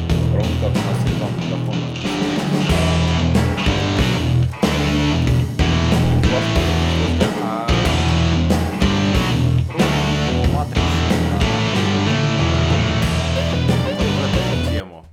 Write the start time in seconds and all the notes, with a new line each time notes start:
0.10 E1 E2 B2, kick, open hi-hat
0.43 E1 E2 B2, snare, open hi-hat
0.74 A1 E2 B2, snare, open hi-hat
1.07 E2 B2, kick, open hi-hat
1.24 snare
1.39 E2 B2
1.72 E2 B2
2.05 G2 D3 G3, snare
2.21 snare
2.37 G2 D3, snare
2.54 snare
2.69 E1 E2 B2 E3, kick, crash
3.18 E1 E2 B2
3.34 snare, open hi-hat
3.66 G1 G2 D3 G3, kick
3.99 B1 B2 F#3, kick, open hi-hat
4.14 E1 E2 B2
4.62 D2 D3 A3 D4, snare, open hi-hat
5.12 E1 E2 B2
5.27 kick, open hi-hat
5.59 E1 E2 B2 E3, kick
5.91 E1 E2 B2, snare, open hi-hat
6.23 A1 A2 E3 A3, kick
6.55 E1 E2 B2 E3, kick, open hi-hat
7.05 E1 E2 B2
7.20 muted distorted electric guitar stroke, muted picked electric bass stroke, snare, open hi-hat
7.68 A#1 A#2 F3, kick
7.84 E1 E2 B2 E3, kick, crash
8.32 E1 E2 B2
8.50 snare, open hi-hat
8.81 G1 G2 D3 G3, kick
9.13 B1 B2 F#3, kick, open hi-hat
9.30 E1 E2 B2
9.78 D2 D3 A3 D4, snare, open hi-hat
10.28 E1 E2 B2
10.44 kick, open hi-hat
10.76 E1 E2 B2 E3, kick
11.09 E1 E2 B2, snare, open hi-hat
11.41 A1 A2 E3 A3, kick
11.72 G1 G2 D3 G3, snare
12.05 A1 A2 E3 A3, high tom
12.23 high tom
12.39 E1 E2 B2 E3, mid tom
12.70 A1 A2 E3 A3, floor tom
12.87 floor tom
13.02 E1 E2 B2 E3, kick, crash
13.36 D5, open hi-hat
13.52 E1 E2 B2 B4
13.68 D5, snare, open hi-hat
13.87 D5
14.00 G1 G2 D3 G3 B4, kick, open hi-hat
14.19 D5
14.33 B1 B2 F#3 D5, kick, open hi-hat
14.51 E1 E2 B2 B4
14.66 D5, open hi-hat